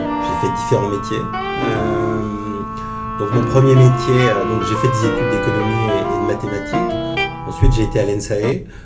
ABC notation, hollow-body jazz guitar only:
X:1
M:4/4
L:1/8
Q:"Swing" 1/4=141
K:Dm
V:1 name="Hollow-body jazz guitar"
[E,B,DG]2 z4 z [D,A,CF]- | [D,A,CF]2 z4 z [D,A,CF]- | [D,A,CF]2 z4 z [F,=B,D]- | [F,=B,D]2 z4 z [G,_B,E]- |
[G,B,E]2 z4 z [G,B,E] |]